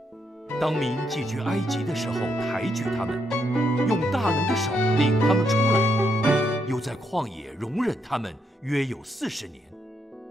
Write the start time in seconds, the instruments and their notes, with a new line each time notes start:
0.49 cello D3, violin B4 B5
0.73 viola F#4, violin A4 A5
0.97 viola F#4, violin A4 A5
1.09 violin G4 G5
1.21 cello A2, violin A4 A5
1.45 viola C#4, violin G4 G5
1.68 viola C#4, violin F#4 F#5
1.91 cello A#2, violin E4 E5
2.15 viola F#4
2.38 viola F#4
2.61 cello A#2
2.85 viola F#4
3.08 viola F#4
3.31 cello B2, violin C#5 C#6
3.54 viola D4, violin B4 B5
3.77 viola D4, violin B4 B5
3.90 violin A4 A5
4.01 cello G2, violin B4 B5
4.24 viola E4, violin A4 A5
4.48 viola E4, violin G4 G5
4.72 cello A2, violin F#4 F#5
4.97 viola D4, violin A4 A5
5.20 viola D4, violin B4 B5
5.47 cello A2, violin C#5 C#6
5.73 viola G4
5.98 viola G4
6.23 cello D3, viola F#4, violin D5 D6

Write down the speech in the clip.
当民寄居埃及的时候抬举他们，用大能的手领他们出来，又在旷野容忍他们约有四十年。